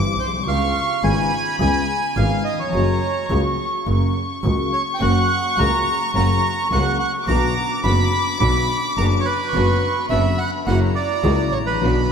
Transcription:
Already playing: double bass G1, grand piano G1 G2 E3 G3 C4 G4, violin section D6
0.19 double bass B1, bandoneon C5
0.26 grand piano A#1
0.33 grand piano B1
0.40 grand piano C2
0.46 double bass C#2, grand piano C#2 C#3 G#3 B3 F4, bandoneon F5, violin section C#6
1.03 double bass G#1, grand piano G#1 G#2 C#3 G#3 B3 F4, bandoneon G#5, violin section B5
1.60 double bass C#2, grand piano C#2 C#3 G#3 B3 F4, bandoneon G#5
2.16 double bass G#1, grand piano G#1 G#2 C#3 G#3 B3 F4, bandoneon F5, violin section G#5
2.45 bandoneon D#5
2.53 grand piano D#2
2.59 grand piano E2, bandoneon C#5
2.67 grand piano F2
2.73 double bass F#1, grand piano F#2 C#3 F#3 A#3 F#4, violin section A#5
3.30 double bass C#2, grand piano C#2 C#3 F#3 A#3 F#4, violin section C#6
3.86 double bass F#1, grand piano F#2 C#3 F#3 A#3 F#4, violin section C#6
4.44 double bass C#2, grand piano C#2 C#3 F#3 A#3 F#4
4.73 bandoneon C#5
4.94 bandoneon G5
5.01 double bass F#1, grand piano F#2 C#3 F#3 A#3 F#4, string section A#3 C#4 F#4, bandoneon F#5
5.58 double bass C#2, grand piano C#2 C#3 F#3 A#3 F#4, string section A#3 C#4 F#4, bandoneon A#5
6.15 double bass F#1, grand piano F#2 C#3 F#3 A#3 F#4, string section A#3 C#4 F#4, bandoneon A#5
6.71 double bass C#2, grand piano C#2 C#3 F#3 A#3 F#4, string section A#3 C#4 F#4, bandoneon F#5
6.99 bandoneon F#5
7.28 double bass B1, grand piano B1 B2 D3 F#3 B3 F#4, string section B3 D4 F#4, bandoneon A#5, violin section D6
7.83 grand piano F#1 F#2 D3 F#3 B3 F#4, double bass F#1, string section B3 D4 F#4, bandoneon B5
8.40 double bass B1, grand piano B1 B2 D3 F#3 B3 F#4, string section B3 D4 F#4, bandoneon B5
8.97 double bass F#1, grand piano F#1 F#2 D3 F#3 B3 F#4, string section B3 D4 F#4, bandoneon A#5
9.20 bandoneon C#5
9.25 bandoneon B4
9.53 double bass F#1, grand piano F#2 D3 F#3 B3 F#4, string section B3 D4 F#4, violin section C#6
10.10 double bass F#1, grand piano F#2 D3 F#3 B3 F#4, string section B3 D4 F#4, bandoneon E5, violin section B5
10.38 bandoneon F#5
10.67 double bass F#1, grand piano F#2 C#3 F#3 A#3 E4, string section A#3 E4 F#4, bandoneon F#5, violin section A#5
10.95 bandoneon D5
11.23 grand piano C#2 C#3 F#3 A#3 E4, double bass C#2, string section A#3 E4 F#4
11.52 double bass A1, bandoneon C#5
11.60 grand piano G#1
11.66 grand piano A1, bandoneon B4
11.75 grand piano A#1
11.80 double bass B1, grand piano B1 B2 D3 F#3 B3 F#4, string section B3 D4 F#4, violin section B5

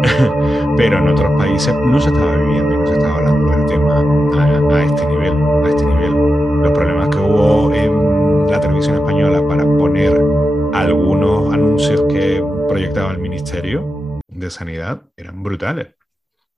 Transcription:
Already playing: synth drone D2 D3, singing bowl A3 C5, analog synth pad D4 A4 D5
12.78 synth drone D2 D3

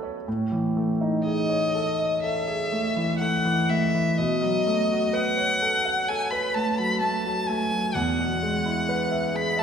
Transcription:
Already playing: grand piano B2 F#3 A3 E4 F#4 A4 C#5
0.03 grand piano C#5
0.28 grand piano A2
0.52 grand piano E3
0.77 grand piano A3
1.01 grand piano D#4
1.25 grand piano G#4, violin D#5
1.49 grand piano C#5
1.75 grand piano A4
1.99 grand piano D#5
2.23 grand piano A4, violin E5
2.47 grand piano G#4
2.72 grand piano A3
2.96 grand piano E3
3.19 grand piano A3, violin F#5
3.45 grand piano E3
3.70 grand piano A3, violin E5
3.95 grand piano E3
4.18 grand piano B2, violin D#5
4.43 grand piano F#3
4.67 grand piano A3
4.91 grand piano F#4
5.13 grand piano B4, violin F#5
5.37 grand piano C#5
5.62 grand piano A4
5.85 grand piano F#5
6.08 grand piano A4, violin G#5
6.31 grand piano B4, violin B5
6.54 grand piano A3, violin A5
6.78 grand piano F#3, violin B5
7.01 grand piano A3, violin A5
7.26 grand piano F#3
7.47 grand piano A3, violin G#5
7.73 grand piano F#3
7.95 grand piano E2, violin F#5
8.19 grand piano B2
8.43 grand piano G#3
8.66 grand piano E4
8.89 grand piano B4
9.11 grand piano E5
9.34 grand piano G#4, violin B5
9.57 grand piano E5, violin A5

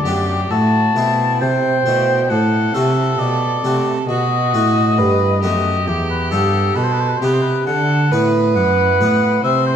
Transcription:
Already playing: oboe D5
0.04 cello F#2, harpsichord F#2 B3 D4 G4, violin G4
0.51 harpsichord A2, cello A2, violin F#4, oboe A5
0.96 cello B2, harpsichord B2 A3 C4 E4, violin E4
1.41 cello C3, harpsichord C3, violin C5, oboe G5
1.86 harpsichord B2 A3 C4 E4, cello B2
2.30 cello A2, harpsichord A2, violin A4, oboe F#5
2.74 harpsichord C3 A3 C4 F#4, cello C3, oboe E5
3.19 harpsichord B2, cello B2, oboe D5
3.64 harpsichord C3 A3 C4 F#4, cello C3
4.08 harpsichord B2, cello B2, violin F#4, oboe D#5
4.54 cello A2, harpsichord A2 A3 B3 F#4
4.98 cello G2, harpsichord G2, violin B4
5.43 harpsichord F#2 A3 B3 F#4, cello F#2, violin G4, oboe D#5
5.87 cello E2, harpsichord E2, oboe G4
6.10 oboe B4
6.31 harpsichord G2 B3 G4, cello G2, oboe A4
6.76 harpsichord B2, cello B2, violin A4, oboe B4
6.83 oboe C5
6.92 oboe B4
7.00 oboe C5
7.08 oboe B4
7.16 oboe C5
7.22 harpsichord C3 B3 G4, cello C3, violin G4, oboe B4
7.33 oboe C5
7.41 oboe B4
7.67 harpsichord D3, cello D3, violin A4, oboe F#5
8.12 harpsichord A2 B3 B4, cello A2, violin B4
8.56 harpsichord F#2, cello F#2, oboe F#5
9.00 cello A2, harpsichord A2 B3 B4
9.44 cello C3, harpsichord C3, violin C5, oboe E5
9.66 oboe C5

